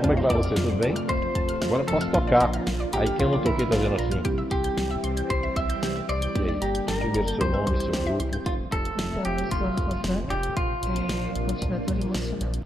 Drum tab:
HH |x-xxx-xxx-xxx-xx|x-xxx-xxx-xxx-xx|x-xxx-xxx-xxx-xx|x-xxx-xxx-xxx-xx|
SD |----o-------o---|----o-------o---|----o-------o---|----o-------o---|
BD |o-o-----o-o-----|o-------o-o-----|o-o-----o-o-----|o-------o-o-----|

HH |x-xxx-xxx-xxx-xx|x-xxx-xxx-xxx-xx|
SD |----o-------o---|----o-------o---|
BD |o-o-----o-o-----|o-------o-o-----|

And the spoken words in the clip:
Como é que vai você? Tudo bem? Agora eu posso tocar. Aí quem eu não toquei está dizendo assim. E aí? Primeiro seu nome, seu grupo. Então, eu sou a Rosana, é, continuadora emocional.